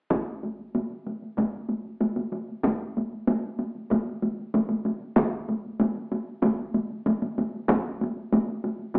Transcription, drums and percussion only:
0.11 taiko, taiko high
0.28 taiko high
0.43 taiko high
0.59 taiko high
0.75 taiko high
0.91 taiko high
1.07 taiko high
1.22 taiko high
1.37 taiko, taiko high
1.54 taiko high
1.69 taiko high
1.85 taiko high
2.01 taiko high
2.16 taiko high
2.33 taiko high
2.49 taiko high
2.63 taiko, taiko high
2.81 taiko high
2.97 taiko high
3.12 taiko high
3.27 taiko high
3.43 taiko high
3.59 taiko high
3.75 taiko high
3.90 taiko, taiko high
4.07 taiko high
4.22 taiko high
4.38 taiko high
4.54 taiko high
4.69 taiko high
4.85 taiko high
5.00 taiko high
5.16 taiko, taiko high
5.33 taiko high
5.49 taiko high
5.65 taiko high
5.80 taiko high
5.96 taiko high
6.12 taiko high
6.42 taiko, taiko high
6.59 taiko high
6.74 taiko high
6.90 taiko high
7.06 taiko high
7.22 taiko high
7.38 taiko high
7.54 taiko high
7.68 taiko, taiko high
7.86 taiko high
8.01 taiko high
8.17 taiko high
8.32 taiko high
8.48 taiko high
8.64 taiko high
8.79 taiko high
8.94 taiko, taiko high

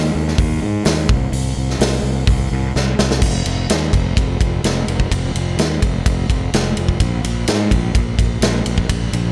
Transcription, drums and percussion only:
0.28 snare
0.38 kick, open hi-hat
0.85 snare, open hi-hat
1.09 kick
1.33 open hi-hat
1.70 snare
1.81 snare, open hi-hat
2.27 kick, open hi-hat
2.76 snare
2.99 snare
3.11 snare
3.22 kick, crash
3.46 ride
3.70 snare, ride
3.93 kick, ride
4.17 kick, ride
4.41 kick, ride
4.64 snare, ride
4.88 ride
5.00 kick
5.12 kick, ride
5.36 ride
5.59 snare, ride
5.82 kick, ride
6.06 kick, ride
6.30 kick, ride
6.54 snare, ride
6.77 ride
6.89 kick
7.00 kick, ride
7.24 ride
7.48 snare, ride
7.71 kick, ride
7.95 kick, ride
8.19 kick, ride
8.42 snare, ride
8.66 ride
8.78 kick
8.89 kick, ride
9.13 ride

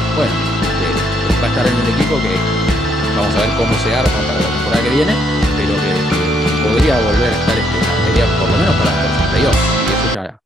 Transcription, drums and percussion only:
0.27 snare
0.44 snare
0.62 snare
0.96 snare
1.30 kick, snare
1.65 snare
1.83 snare
2.00 snare
2.35 snare
2.68 kick, snare
3.03 snare
3.20 snare
3.37 snare
3.71 snare
4.06 kick, snare, crash
4.40 snare
4.58 snare
4.74 snare
5.09 snare
5.43 kick, snare
5.77 snare
5.94 snare
6.12 snare
6.46 snare
6.80 kick, snare
7.14 kick
7.31 snare
7.48 snare
7.82 snare
7.99 mid tom
8.16 kick, mid tom
8.50 mid tom
8.68 mid tom
8.84 snare
9.19 floor tom
9.36 floor tom
9.53 kick, crash
9.88 crash

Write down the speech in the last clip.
bueno, va a estar en un equipo que vamos a ver cómo se arma para la temporada que viene, pero que podría volver a estar este, en la pelea, por lo menos para meterse en playoff. Y eso ya,